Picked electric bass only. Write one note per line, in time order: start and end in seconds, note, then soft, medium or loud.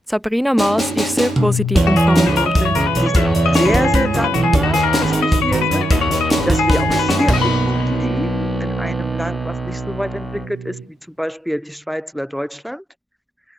1.75 1.92 E2 medium
1.96 2.20 E2 medium
2.26 2.42 C#2 medium
2.76 2.84 C#2 medium
2.96 3.04 B1 medium
3.15 3.31 E2 medium
3.35 3.59 E2 medium
3.65 3.81 C#2 medium
4.15 4.22 C#2 medium
4.35 4.43 B1 medium
4.54 4.69 D#2 medium
4.74 4.98 D#2 medium
5.03 5.19 G#1 medium
5.52 5.60 G#1 medium
5.71 5.79 F#2 medium
5.91 6.07 D#2 medium
6.11 6.35 D#2 medium
6.39 6.56 G#1 medium
6.89 6.97 G#1 medium
7.09 7.17 F#2 medium
7.28 10.42 B1 medium